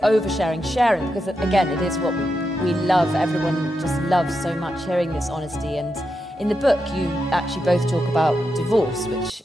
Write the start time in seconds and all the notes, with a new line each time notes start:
Already playing: C#3 A3 C#4 A4 A5
0.26 C#2 A3 C#4 F#4 A5
0.62 C#2 B3 C#4 F#4 A5
0.99 C#2 A3 C#4 F#4 A5
1.37 C#2 F#3 C#4 F#4 G#4 F#5 G#5
1.77 C#2 E3 C#4 E4 G#4 E5 G#5
2.16 C#2 C#4 G#4 G#5
2.56 G#1 D#3 C4 D#4 F#4 D#5 A5
2.97 G#1 G#3 C4 F#4 A5
3.40 G#1 C4 F#4 A5
3.83 C#2 C#3 C#4 E4 C#5 G#5
4.26 C#2 C#4 E4 G#5
4.68 C#2 C#4 E4 G#5
5.10 C#2 C#4 E4 F#5 G#5
5.52 C#2 C#4 E4 E5 G#5
5.96 C#2 C#4 E4 F#5 G#5
6.38 C#2 C#4 E5 G#5
6.79 A5
7.21 B5
7.64 B1 B2 G#4 D#5 B5
8.04 C#5
8.42 B4
8.78 A1 A2 F#4 C#5 A5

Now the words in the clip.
oversharing, sharing, because again, it is what we love, everyone just loves so much hearing this honesty. And in the book, you actually both talk about divorce, which